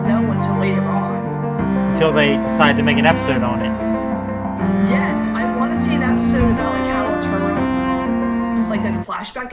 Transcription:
<<
  \new Staff \with { instrumentName = "Grand piano" } { \time 3/4 \key c \mixolydian \tempo 4 = 120 \tuplet 3/2 { <g, bes>8 d8 f'8 bes'8 d''8 f'8 bes8 d8 bes8 } | \tuplet 3/2 { c,8 c'8 e'8 c''8 e'8 c'8 g,8 c'8 g,8 } | \tuplet 3/2 { c,8 c'8 e'8 c''8 e'8 c'8 g,8 c'8 g,8 } | \tuplet 3/2 { bes,,8 f8 f'8 d'8 d''8 f'8 f8 f,8 f8 } |
\tuplet 3/2 { bes,,8 f,8 f'8 d'8 d''8 f'8 f8 f,8 f8 } | \tuplet 3/2 { c,8 f8 f'8 c'8 c''8 f'8 f8 g,8 f8 } | }
  \new Staff \with { instrumentName = "Cello" } { \time 3/4 \key c \mixolydian bes8 g2 r8 | g4 a4 bes4 | c'8 a2 r8 | g4 a4 bes4 |
bes4 c'4 d'4 | c'4 bes4 a4 | }
>>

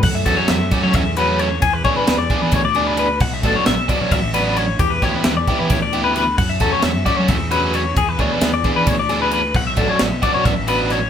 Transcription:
<<
  \new Staff \with { instrumentName = "Clean electric guitar" } { \time 7/8 \key fis \phrygian \tempo 4 = 132 fis''16 e''16 a'16 cis''16 e''8 d''16 cis''16 e''8 b'8 cis''8 | gis'16 b'16 cis''16 b'8 d''8 b'16 cis''16 d''8 b'16 b'8 | fis''16 e''16 a'16 cis''16 e''8 d''16 cis''16 e''8 b'8 cis''8 | g'16 b'16 cis''16 b'8 d''8 b'16 cis''16 d''8 b'16 b'8 |
fis''16 e''16 a'16 cis''16 e''8 d''16 cis''16 e''8 b'8 cis''8 | gis'16 b'16 cis''16 b'8 d''8 b'16 cis''16 d''8 b'16 b'8 | fis''16 e''16 a'16 cis''16 e''8 d''16 cis''16 e''8 b'8 cis''8 | }
  \new Staff \with { instrumentName = "Overdriven electric guitar" } { \time 7/8 \key fis \phrygian r8 <fis a cis' fis'>8 r8 <fis a cis' fis'>8 r8 <fis a cis' fis'>8 r8 | r8 <e b d' gis'>8 r8 <e b d' gis'>8 r8 <e b d' gis'>8 r8 | r8 <fis b d' fis'>8 r8 <fis b d' fis'>8 r8 <fis b d' fis'>8 r8 | r8 <e b e' g'>8 r8 <e b e' g'>8 r8 <e b e' g'>8 r8 |
r8 <fis a cis' fis'>8 r8 <fis a cis' fis'>8 r8 <fis a cis' fis'>8 r8 | r8 <e b d' gis'>8 r8 <e b d' gis'>8 r8 <e b d' gis'>8 r8 | r8 <fis b d' fis'>8 r8 <fis b d' fis'>8 r8 <fis b d' fis'>8 r8 | }
  \new Staff \with { instrumentName = "Clean electric guitar" } { \clef bass \time 7/8 \key fis \phrygian <fis a>2.~ <fis a>8 | r2. r8 | r2. r8 | r2. r8 |
r2. r8 | r2. r8 | r2. r8 | }
  \new Staff \with { instrumentName = "Fingered electric bass" } { \clef bass \time 7/8 \key fis \phrygian fis,8 e,16 r16 e,16 fis,16 r16 fis16 e,4. | e,8 d,16 r16 d,16 e,16 r16 e16 d,4. | b,,8 a,,16 r16 a,,16 b,,16 r16 b,16 a,,4. | e,8 d,16 r16 d,16 e,16 r16 e16 d,4. |
fis,8 e,16 r16 e,16 fis,16 r16 fis16 e,4. | e,8 d,16 r16 d,16 e,16 r16 e16 d,4. | b,,8 a,,16 r16 a,,16 b,,16 r16 b,16 a,,4. | }
  \new DrumStaff \with { instrumentName = "Drums" } \drummode { \time 7/8 <cymc bd>8 <bd cymr>8 <cymr sn>8 <bd cymr>8 <bd cymr sn>8 cymr8 cymr8 | <bd cymr>8 <bd cymr>8 <cymr sn>8 <bd cymr>8 <bd cymr>8 cymr8 cymr8 | <cymc bd>8 <bd cymr>8 <cymr sn>8 <bd cymr>8 <bd cymr>8 cymr8 cymr8 | <bd cymr>8 <bd cymr sn>8 <cymr sn>8 <bd cymr>8 <bd cymr>8 cymr8 <cymr sn>8 |
<cymc bd>8 <bd cymr sn>8 <cymr sn>8 <bd cymr sn>8 <bd cymr sn>8 cymr8 cymr8 | <bd cymr>8 <bd cymr>8 <cymr sn>8 <bd cymr>8 <bd cymr>8 <cymr sn>8 cymr8 | <cymc bd>8 <bd cymr>8 <cymr sn>8 <bd cymr>8 <bd cymr sn>8 cymr8 <cymr sn>8 | }
>>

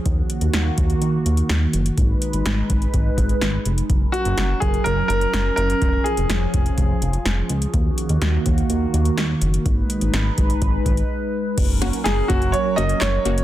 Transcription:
<<
  \new Staff \with { instrumentName = "Grand piano" } { \time 4/4 \key fis \major \tempo 4 = 125 r1 | r1 | r8 fis'4 gis'8 ais'8 ais'4 ais'8~ | ais'8 gis'2. r8 |
r1 | r1 | r4 gis'8 fis'8 cis''8 dis''8 cis''4 | }
  \new Staff \with { instrumentName = "Analog synth pad" } { \time 4/4 \key fis \major << { <dis fis'>1 | <gis b'>1 | <fis ais'>1 | <eis gis'>1 |
<dis fis'>1 | <gis b'>1 | <fis ais'>1 | } \\ { ais1 | dis'1 | cis'1~ | cis'1 |
ais1 | dis'1 | cis'1 | } >> }
  \new Staff \with { instrumentName = "Synth pluck" } { \time 4/4 \key fis \major r1 | r1 | r1 | r1 |
r1 | r1 | r8 <ais cis' fis'>8 r8 <ais cis' fis'>8 r8 <ais cis' fis'>8 r8 <ais cis' fis'>8 | }
  \new Staff \with { instrumentName = "Analog synth bass" } { \clef bass \time 4/4 \key fis \major dis,8 r16 dis,16 dis,8 dis,8 dis,8 dis,8 dis,8 fis,,8 | gis,,8 r16 gis,,16 gis,,8 gis,,8 gis,,8 gis,,8 gis,,8 eis,,8 | fis,,8 r16 fis,,16 fis,,8 fis,,8 fis,,8 fis,,8 fis,,8 fis,,8 | eis,,8 r16 eis,,16 eis,,8 eis,,8 eis,,8 eis,,8 eis,,8 cis,8 |
dis,8 r16 dis,16 dis,8 dis,8 dis,8 dis,8 dis,8 fis,,8 | gis,,8 r16 gis,,16 gis,,8 gis,,8 gis,,8 gis,,8 r4 | fis,,4 fis,,8 fis,,8. r16 fis,,8 fis,,8 fis,,8 | }
  \new DrumStaff \with { instrumentName = "Drums" } \drummode { \time 4/4 <hh bd>8 hh16 hh16 <hh sn>8 <hh bd>16 hh16 hh8 hh16 hh16 <hh sn>8 hh16 hh16 | <hh bd>8 hh16 hh16 <hh sn>8 <hh bd>16 hh16 <hh bd>8 <hh bd>16 hh16 <hh sn>8 hh16 hh16 | <hh bd>8 hh16 hh16 <hh sn>8 <hh bd>16 hh16 hh8 hh16 hh16 <hh sn>8 hh16 hh16 | <hh bd>8 hh16 hh16 <hh sn>8 <hh bd>16 hh16 <hh bd>8 hh16 hh16 <hh sn>8 hh16 hh16 |
<hh bd>8 hh16 hh16 <hh sn>8 <hh bd>16 hh16 hh8 hh16 hh16 <hh sn>8 hh16 hh16 | <hh bd>8 hh16 hh16 <hh sn>8 <hh bd>16 hh16 <hh bd>8 <hh bd>16 hh16 r4 | <cymc hh bd>8 hh16 hh16 <hh sn>8 <hh bd>16 hh16 hh8 hh16 hh16 <hc hh sn>8 hh16 hh16 | }
>>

